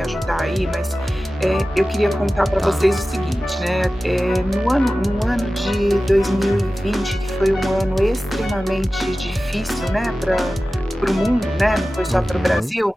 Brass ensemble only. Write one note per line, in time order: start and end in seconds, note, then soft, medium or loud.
0.13 0.23 E4 medium
0.13 0.23 B4 medium
0.13 0.23 E5 loud
0.65 0.75 E4 medium
0.65 0.75 B4 medium
0.65 0.75 E5 loud
0.91 1.01 E4 medium
0.91 1.01 B4 medium
0.91 1.01 E5 medium
1.51 1.61 D4 loud
1.51 1.61 A4 medium
1.51 1.61 D5 loud
2.03 2.13 D4 medium
2.03 2.13 A4 medium
2.03 2.13 D5 loud
2.89 2.99 D4 loud
2.89 2.99 A4 medium
2.89 2.99 D5 loud
3.41 3.50 D4 loud
3.41 3.50 A4 medium
3.41 3.50 D5 loud
4.27 4.37 B3 medium
4.27 4.37 F#4 medium
4.27 4.37 B4 loud
4.79 4.88 B3 medium
4.79 4.88 F#4 medium
4.79 4.88 B4 loud
5.65 5.75 B3 medium
5.65 5.75 F#4 medium
5.65 5.75 B4 loud
6.16 6.26 B3 medium
6.16 6.26 F#4 medium
6.16 6.26 B4 medium
6.42 6.52 B3 medium
6.42 6.52 F#4 medium
6.42 6.52 B4 medium
7.03 7.13 F#4 loud
7.03 7.13 C#5 medium
7.03 7.13 F#5 loud
7.54 7.64 F#4 medium
7.54 7.64 C#5 medium
7.54 7.64 F#5 loud
8.41 8.50 F#4 loud
8.41 8.50 C#5 medium
8.41 8.50 F#5 loud
8.92 9.02 F#4 medium
8.92 9.02 C#5 medium
8.92 9.02 F#5 loud
9.79 9.88 E4 medium
9.79 9.88 B4 medium
9.79 9.88 E5 loud
10.30 10.40 E4 medium
10.30 10.40 B4 medium
10.30 10.40 E5 loud
11.17 11.26 E4 loud
11.17 11.26 B4 medium
11.17 11.26 E5 loud
11.68 11.78 E4 medium
11.68 11.78 B4 medium
11.68 11.78 E5 loud
11.94 12.04 E4 medium
11.94 12.04 B4 medium
11.94 12.04 E5 medium
12.54 12.60 D4 loud
12.54 12.60 A4 medium
12.54 12.60 D5 loud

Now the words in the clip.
ajudar aí, mas é, eu queria contar para Tá. vocês o seguinte, né? É, no ano no ano de 2020, que foi um ano extremamente difícil, né? Para para o mundo, né? Não foi só para o Uhum, Brasil.